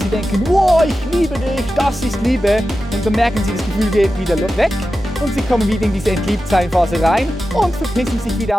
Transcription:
Already playing: G2 G3
0.01 G3, kick, snare, closed hi-hat, ride, tambourine
0.12 G1 G3 A#3 D4, tambourine
0.23 G1 G3, open hi-hat, tambourine
0.34 G1, cross-stick, closed hi-hat, tambourine
0.45 G3 A#3 D4, kick, closed hi-hat, ride, tambourine
0.57 G1, tambourine
0.68 G1 G3, open hi-hat, tambourine
0.79 G1 F3 G3 A#3 D4, closed hi-hat, tambourine
0.90 kick, snare, closed hi-hat, ride, tambourine
1.01 G1 D4, tambourine
1.13 G1 G3 A#3 D4 G4, open hi-hat, tambourine
1.24 G1, closed hi-hat, tambourine
1.35 G3, kick, cross-stick, closed hi-hat, ride, tambourine
1.46 G1 G3 A#3 D4, snare, tambourine
1.57 G1 A#3, kick, cross-stick, open hi-hat, tambourine
1.69 G1 G4, closed hi-hat, tambourine
1.80 G3 A#3 D4 G4, kick, snare, closed hi-hat, ride, tambourine
1.91 G1, tambourine
2.02 G1 G3 A#3 D4, open hi-hat, tambourine
2.13 G1 G3 A#3 D4, cross-stick, closed hi-hat, tambourine
2.25 G3 A#3 D4, kick, closed hi-hat, ride, tambourine
2.36 G1 D4, tambourine
2.47 G1 G4, open hi-hat, tambourine
2.58 G1 G3 A#3 D4, closed hi-hat, tambourine
2.69 G3, kick, snare, closed hi-hat, ride, tambourine
2.81 G1 A#3, tambourine
2.92 G1 G3 A#3 D4, open hi-hat, tambourine
3.03 G1, closed hi-hat, tambourine
3.14 G3, kick, cross-stick, closed hi-hat, ride, tambourine
3.25 G1 G3 A#3 D4, tambourine
3.37 G1 G3, kick, cross-stick, open hi-hat, tambourine
3.48 G1 F3 G3 A#3 D4, closed hi-hat, tambourine
3.59 kick, snare, closed hi-hat, ride, tambourine
3.70 G1 G3 A#3 D4, tambourine
3.81 G1 G4, open hi-hat, tambourine
3.93 G1, cross-stick, closed hi-hat, tambourine
4.04 G3 A#3 D4, kick, closed hi-hat, ride, tambourine
4.15 G1 A#3, tambourine
4.26 G1 G3, open hi-hat, tambourine
4.37 G1 G3 A#3 D4, closed hi-hat, tambourine
4.49 G3, kick, snare, closed hi-hat, ride, tambourine
4.60 G1, tambourine
4.71 G1 G3 A#3 D4, open hi-hat, tambourine
4.82 G1 F3, closed hi-hat, tambourine
4.93 kick, cross-stick, closed hi-hat, ride, tambourine
5.05 G1 G3 A#3 D4, snare, tambourine
5.16 G1 G4, cross-stick, open hi-hat, tambourine
5.27 G1 G3 A#3 D4, closed hi-hat, tambourine
5.38 G3, kick, snare, closed hi-hat, ride, tambourine
5.49 G1 G3 A#3 D4, tambourine
5.60 G1 G3, open hi-hat, tambourine
5.72 G1, cross-stick, closed hi-hat, tambourine
5.83 G3 A#3 D4, kick, closed hi-hat, ride, tambourine
5.94 G1, tambourine
6.05 G1 G3, open hi-hat, tambourine
6.16 G1 F3 G3 A#3 D4, closed hi-hat, tambourine
6.28 kick, snare, closed hi-hat, ride, tambourine
6.39 G1 D4, tambourine
6.50 G1 G3 A#3 D4 G4, open hi-hat, tambourine
6.61 G1, closed hi-hat, tambourine
6.72 G3, kick, cross-stick, closed hi-hat, ride, tambourine
6.84 G1 G3 A#3 D4, tambourine
6.95 G1 G3, kick, cross-stick, open hi-hat, tambourine
7.06 G1 G3 A#3 D4, closed hi-hat, tambourine
7.17 G3, kick, snare, closed hi-hat, ride, tambourine
7.28 G1 G3 A#3 D4, tambourine
7.40 G1 G3, open hi-hat, tambourine
7.51 G1 F3, cross-stick, closed hi-hat, tambourine
7.62 G3 A#3 D4, kick, closed hi-hat, ride, tambourine
7.73 G1 D4, tambourine
7.84 G1 G4, cross-stick, open hi-hat, tambourine
7.96 G1 G3 A#3 D4, closed hi-hat, tambourine
8.07 G3, kick, snare, closed hi-hat, ride, tambourine
8.18 G1 A#3, tambourine
8.29 G1 G3 A#3 D4, open hi-hat, tambourine
8.40 G1, closed hi-hat, tambourine

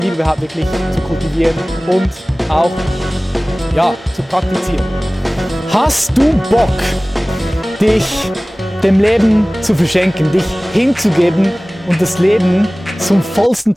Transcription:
0.01 A#3, ride, tambourine
0.14 ride, tambourine
0.25 kick, ride, tambourine
0.38 tambourine, high conga
0.49 ride, tambourine
0.61 F#1 F#3, kick, tambourine, low conga
0.73 snare, ride, tambourine
0.85 tambourine
0.97 F#3, kick, ride, tambourine, high conga
1.09 F#3
1.20 F#3, ride, tambourine
1.33 ride, tambourine
1.44 snare, ride, tambourine
1.56 F#3, snare, high conga
1.68 F#1 E3, ride, tambourine
1.81 E3, tambourine
1.92 A#3, ride, tambourine
2.05 kick
2.16 ride, tambourine
2.29 A#1, kick, tambourine, high conga
2.39 A#1, snare, ride, tambourine
2.51 F#3, kick, low conga
2.64 ride, tambourine
2.76 F#1, snare, tambourine
2.87 F#3, kick, open hi-hat, tambourine, high conga
3.00 F#3, snare
3.11 F#3, ride, tambourine
3.24 tambourine
3.35 snare, ride, tambourine
3.47 F#3, snare, high conga
3.59 F#1 E3, ride, tambourine
3.71 E3, kick, tambourine
3.82 A#3, ride, tambourine
3.95 ride
4.06 kick, ride, tambourine
4.19 tambourine, high conga
4.30 ride, tambourine
4.42 F#3, kick, low conga
4.54 snare, ride, tambourine
4.67 F#1, tambourine
4.78 F#3, kick, ride, tambourine, high conga
4.90 F#3
5.02 F#3, ride, tambourine
5.14 ride, tambourine
5.25 snare, ride, tambourine
5.37 F#3, snare, high conga
5.49 F#1 E3, ride, tambourine
5.62 E3, tambourine
5.73 A#3, ride, tambourine
5.86 kick
5.97 ride, tambourine
6.09 A#1, kick, tambourine, high conga
6.20 A#1, snare, ride, tambourine
6.32 F#3, kick, low conga
6.44 ride, tambourine
6.57 F#1, snare, tambourine
6.68 F#3, kick, open hi-hat, tambourine, high conga
6.81 F#3, snare
6.91 F#3, ride, tambourine
7.04 tambourine
7.16 snare, ride, tambourine
7.28 F#3, snare, tambourine, high conga
7.39 F#1 E3, ride, tambourine
7.52 E3, kick, tambourine
7.63 A#3, ride, tambourine
7.76 ride, tambourine
7.87 A#1, snare, ride, tambourine
8.00 E4, snare, tambourine, high conga
8.11 C#4, tambourine
8.23 F#3, low conga
8.35 snare, tambourine
8.47 ride, tambourine
8.59 F#2 E3 F#3 A#4, ride, sub drop
8.71 F#3
8.82 F#3, ride
8.95 ride
9.06 clap, ride
9.19 F#3, snare
9.30 E3, ride
9.42 E3
9.54 A#3, ride
9.78 ride
10.02 clap, ride
10.14 F#3
10.25 ride
10.38 snare
10.49 F#3, open hi-hat
10.62 F#3, snare
10.73 F#3, ride
10.97 clap, ride
11.09 F#3, snare
11.21 E3, ride
11.33 E3
11.44 A#3, ride
11.57 ride
11.69 ride
11.92 clap, ride
12.05 F#3
12.17 ride
12.40 F#3 A#3, ride
12.52 F#3
12.64 F#3, ride
12.76 ride
12.87 clap, ride
13.00 F#3, snare
13.11 E3, ride
13.24 E3
13.35 A#3, ride

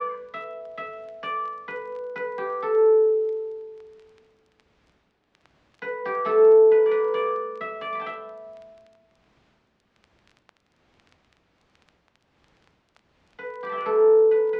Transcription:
Already playing: G4 A4 B4 D5
0.15 B4
0.34 E5
0.78 E5
1.23 D5
1.68 B4
2.16 B4
2.38 G4
2.62 A4
5.82 B4
6.05 G4
6.25 A3 A4
6.72 B4
6.86 D5
6.91 B4
7.14 D5
7.61 E5
7.81 D5
7.93 B5 D6
8.00 G5 A5
8.06 E5
13.39 B4
13.63 G4 B5 D6
13.69 E5 G5 A5
13.77 D5
13.82 A4 B4
13.86 A3
14.31 B4
14.53 B4

